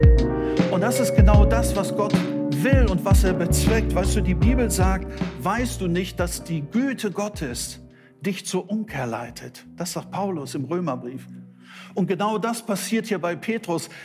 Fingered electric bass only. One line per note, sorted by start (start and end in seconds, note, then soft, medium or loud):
0.00 0.53 A#1 medium
1.18 1.33 A#1 medium
1.34 1.70 B1 loud
2.73 2.87 C#2 medium
3.50 3.64 D2 loud
3.65 4.01 B1 medium
4.04 4.39 B1 medium
4.42 5.53 C2 loud
5.58 6.69 A#1 medium
7.34 7.48 B1 medium
7.50 7.85 C2 loud
8.88 9.02 D2 medium
9.65 9.79 D#2 medium
9.81 10.16 C2 medium
10.20 10.55 B1 medium